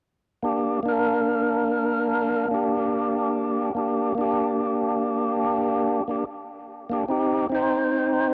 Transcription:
0.42 0.80 A#3 medium
0.42 0.80 D4 medium
0.42 0.81 G4 medium
0.83 2.46 A#3 medium
0.83 2.47 D4 medium
0.88 2.48 A#4 medium
2.48 3.70 A#3 medium
2.48 3.71 D4 medium
2.54 3.73 G4 medium
3.75 4.12 A#3 medium
3.75 4.13 D4 medium
3.75 4.14 G4 medium
4.15 6.01 A#3 medium
4.15 6.02 D4 medium
4.21 6.04 G4 medium
6.08 6.24 A#3 medium
6.08 6.24 D4 medium
6.08 6.25 G4 medium
6.89 7.04 A#3 medium
6.89 7.05 D4 medium
6.89 7.06 G4 medium
7.08 7.46 C4 medium
7.08 7.47 D#4 medium
7.08 7.47 G4 medium
7.49 8.33 C4 medium
7.49 8.33 D#4 medium
7.55 8.33 C5 medium

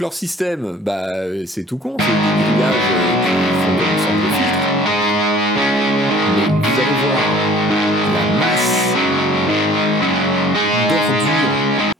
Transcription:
1.99 2.70 G#2 medium
1.99 2.71 D#3 medium
1.99 11.93 G#3 medium
1.99 2.71 G#3 loud
1.99 11.93 D#4 medium
1.99 11.93 D#5 medium
1.99 11.93 C6 medium
2.71 3.24 B2 medium
2.71 3.24 F#3 medium
2.71 3.24 B3 medium
3.24 3.77 F#2 medium
3.24 3.78 C#3 loud
3.24 3.78 F#3 medium
3.79 4.31 G#2 medium
3.79 4.31 D#3 medium
3.79 4.32 G#3 medium
4.31 4.84 F#2 medium
4.31 4.85 C#3 medium
4.31 4.85 F#3 loud
4.86 5.56 G#3 medium
4.86 5.56 D#4 medium
4.86 5.57 G#4 medium
5.56 6.08 C#3 medium
5.56 6.09 G#3 loud
5.56 6.09 C#4 loud
6.10 6.44 G#2 medium
6.10 6.44 D#3 medium
6.10 6.45 G#3 medium
6.45 6.63 G#2 medium
6.45 6.63 D#3 medium
6.63 7.16 C#3 medium
6.63 7.16 G#3 medium
6.63 7.16 C#4 loud
7.17 7.68 G#2 medium
7.17 7.69 D#3 medium
7.17 7.70 G#3 medium
7.69 8.40 G#2 loud
7.69 8.40 D#3 medium
7.69 8.41 G#3 medium
8.41 8.93 B2 medium
8.41 8.94 F#3 medium
8.41 8.94 B3 medium
8.95 9.47 F#2 medium
8.95 9.47 C#3 medium
8.95 9.47 F#3 loud
9.48 10.00 G#2 medium
9.48 10.01 D#3 medium
9.48 10.01 G#3 medium
10.01 10.53 F#2 medium
10.01 10.54 C#3 medium
10.01 10.54 F#3 loud
10.55 11.25 G#3 medium
10.55 11.25 D#4 medium
10.55 11.25 G#4 loud
11.26 11.78 C#3 medium
11.26 11.78 G#3 medium
11.26 11.79 C#4 medium
11.78 11.93 G#2 medium
11.78 11.93 D#3 medium
11.78 11.93 G#3 loud

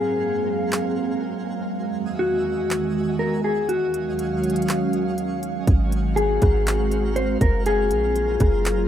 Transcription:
0.00 1.69 F#2 medium
0.00 1.67 F#3 medium
0.00 5.63 G#3 medium
0.00 1.67 A#3 medium
0.00 1.67 C4 medium
0.00 1.67 F#4 medium
0.00 1.17 G#4 loud
0.00 1.67 A#4 medium
0.00 1.67 C5 medium
0.00 1.67 F5 medium
0.00 1.67 G#5 medium
0.72 clap loud
1.71 3.67 E2 medium
1.71 5.63 D#3 medium
1.71 3.67 F#4 medium
1.71 5.64 F#4 medium
1.71 5.63 D#5 medium
1.71 3.67 E5 medium
1.71 5.63 G#5 medium
2.19 3.15 F#4 medium
2.71 clap loud
3.19 3.43 A#4 medium
3.44 3.68 G#4 medium
3.69 5.66 D#2 medium
3.69 5.65 F#3 medium
3.69 5.65 C#4 medium
3.69 5.14 F#4 loud
3.69 5.65 C#5 medium
3.69 5.65 F5 medium
3.69 closed hi-hat medium
3.94 closed hi-hat medium
4.19 closed hi-hat medium
4.44 closed hi-hat medium
4.50 closed hi-hat medium
4.56 closed hi-hat medium
4.62 closed hi-hat medium
4.68 clap loud
4.68 closed hi-hat medium
4.93 closed hi-hat medium
5.18 closed hi-hat medium
5.43 closed hi-hat medium
5.67 6.39 G#1 loud
5.67 7.64 G#3 medium
5.67 8.88 C4 medium
5.67 7.64 C4 medium
5.67 7.64 F#4 medium
5.67 8.88 A#4 medium
5.67 8.88 F5 medium
5.67 kick loud
5.67 closed hi-hat medium
5.92 closed hi-hat medium
6.16 7.12 G#4 medium
6.16 closed hi-hat medium
6.42 7.37 G#1 loud
6.42 kick medium
6.42 cross-stick medium
6.42 closed hi-hat medium
6.67 clap loud
6.67 closed hi-hat medium
6.92 closed hi-hat medium
7.16 7.40 C5 medium
7.16 closed hi-hat medium
7.41 7.92 F#1 loud
7.41 7.65 A#4 medium
7.41 kick medium
7.41 closed hi-hat medium
7.66 8.88 F#3 medium
7.66 8.88 A#3 medium
7.66 8.88 F4 medium
7.66 8.88 G#4 medium
7.66 8.88 G#4 loud
7.66 closed hi-hat medium
7.91 8.38 A#1 loud
7.91 closed hi-hat medium
8.16 closed hi-hat medium
8.40 8.88 F#1 loud
8.40 kick loud
8.40 cross-stick medium
8.40 closed hi-hat medium
8.65 clap loud
8.65 closed hi-hat medium

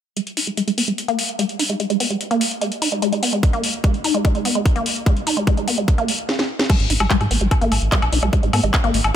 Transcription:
0.17 0.21 G#3 medium
0.17 closed hi-hat medium
0.27 closed hi-hat soft
0.37 0.41 D#4 medium
0.37 open hi-hat loud
0.47 0.50 G#3 medium
0.47 closed hi-hat soft
0.57 0.62 G#3 medium
0.57 closed hi-hat medium
0.68 0.70 G#3 medium
0.68 closed hi-hat soft
0.78 0.80 B3 medium
0.78 open hi-hat loud
0.88 0.92 G#3 medium
0.88 closed hi-hat soft
0.98 closed hi-hat medium
1.08 1.13 A#3 loud
1.08 closed hi-hat soft
1.19 open hi-hat loud
1.29 closed hi-hat soft
1.39 1.43 G#3 medium
1.39 closed hi-hat medium
1.49 closed hi-hat soft
1.59 1.64 D#4 medium
1.59 open hi-hat loud
1.70 1.72 G#3 medium
1.70 closed hi-hat soft
1.80 1.84 G#3 medium
1.80 closed hi-hat medium
1.90 1.93 G#3 medium
1.90 closed hi-hat soft
2.00 2.03 B3 medium
2.00 open hi-hat loud
2.10 2.15 G#3 medium
2.10 closed hi-hat soft
2.21 closed hi-hat medium
2.31 2.35 A#3 loud
2.31 closed hi-hat soft
2.41 open hi-hat loud
2.51 closed hi-hat soft
2.61 2.66 G#3 medium
2.61 closed hi-hat medium
2.72 closed hi-hat soft
2.82 2.86 D#4 medium
2.82 open hi-hat loud
2.92 2.95 G#3 medium
2.92 closed hi-hat soft
3.02 3.07 G#3 medium
3.02 closed hi-hat medium
3.12 3.15 G#3 medium
3.12 closed hi-hat soft
3.23 3.25 B3 medium
3.23 open hi-hat loud
3.33 3.37 G#3 medium
3.33 closed hi-hat soft
3.43 kick loud
3.43 closed hi-hat medium
3.53 3.58 A#3 loud
3.53 closed hi-hat soft
3.64 open hi-hat loud
3.74 closed hi-hat soft
3.84 3.88 G#3 medium
3.84 kick loud
3.84 closed hi-hat medium
3.94 closed hi-hat soft
4.04 4.09 D#4 medium
4.04 open hi-hat loud
4.15 4.17 G#3 medium
4.15 closed hi-hat soft
4.25 4.29 G#3 medium
4.25 kick loud
4.25 closed hi-hat medium
4.35 4.38 G#3 medium
4.35 closed hi-hat soft
4.45 4.48 B3 medium
4.45 open hi-hat loud
4.55 4.60 G#3 medium
4.55 closed hi-hat soft
4.66 kick loud
4.66 closed hi-hat medium
4.76 4.80 A#3 loud
4.76 closed hi-hat soft
4.86 open hi-hat loud
4.96 closed hi-hat soft
5.06 5.11 G#3 medium
5.06 kick loud
5.06 closed hi-hat medium
5.17 closed hi-hat soft
5.27 5.31 D#4 medium
5.27 open hi-hat loud
5.37 5.40 G#3 medium
5.37 closed hi-hat soft
5.47 5.52 G#3 medium
5.47 kick loud
5.47 closed hi-hat medium
5.57 5.60 G#3 medium
5.57 closed hi-hat soft
5.68 5.70 B3 medium
5.68 open hi-hat loud
5.78 5.82 G#3 medium
5.78 closed hi-hat soft
5.88 kick loud
5.88 closed hi-hat medium
5.98 6.03 A#3 loud
5.98 closed hi-hat soft
6.08 open hi-hat loud
6.19 closed hi-hat soft
6.29 snare medium
6.39 snare medium
6.59 snare medium
6.70 6.74 G#3 medium
6.70 kick loud
6.70 closed hi-hat medium
6.70 crash medium
6.70 high woodblock soft
6.80 6.87 G#1 medium
6.80 closed hi-hat soft
6.90 6.97 G#1 medium
6.90 6.94 D#4 medium
6.90 open hi-hat loud
7.00 7.07 G#1 medium
7.00 7.03 G#3 medium
7.00 high woodblock medium
7.10 7.15 G#3 medium
7.10 kick loud
7.10 clap loud
7.10 closed hi-hat medium
7.21 7.28 G#2 medium
7.21 7.23 G#3 medium
7.21 closed hi-hat soft
7.21 high woodblock soft
7.31 7.38 G#1 loud
7.31 7.33 B3 medium
7.31 open hi-hat loud
7.41 7.48 G#1 medium
7.41 7.45 G#3 medium
7.41 closed hi-hat soft
7.51 kick loud
7.51 closed hi-hat medium
7.51 high woodblock medium
7.61 7.69 G#1 medium
7.61 7.66 A#3 loud
7.61 closed hi-hat soft
7.72 7.79 G#1 loud
7.72 open hi-hat loud
7.72 high woodblock soft
7.82 7.89 G#1 medium
7.82 closed hi-hat soft
7.92 7.96 G#3 medium
7.92 kick loud
7.92 clap loud
7.92 closed hi-hat medium
8.02 8.09 A#1 medium
8.02 closed hi-hat soft
8.02 high woodblock medium
8.12 8.20 A#1 loud
8.12 8.17 D#4 medium
8.12 open hi-hat loud
8.23 8.30 A#1 medium
8.23 8.25 G#3 medium
8.23 closed hi-hat soft
8.23 high woodblock soft
8.33 8.37 G#3 medium
8.33 kick loud
8.33 closed hi-hat medium
8.43 8.50 G#1 medium
8.43 8.46 G#3 medium
8.43 closed hi-hat soft
8.53 8.60 G#2 loud
8.53 8.56 B3 medium
8.53 open hi-hat loud
8.53 high woodblock medium
8.64 8.71 G#1 medium
8.64 8.68 G#3 medium
8.64 closed hi-hat soft
8.74 kick loud
8.74 clap loud
8.74 closed hi-hat medium
8.74 high woodblock soft
8.84 8.91 G#1 medium
8.84 8.88 A#3 loud
8.84 closed hi-hat soft
8.94 9.01 G#1 loud
8.94 open hi-hat loud
9.04 9.11 G#1 medium
9.04 high woodblock medium

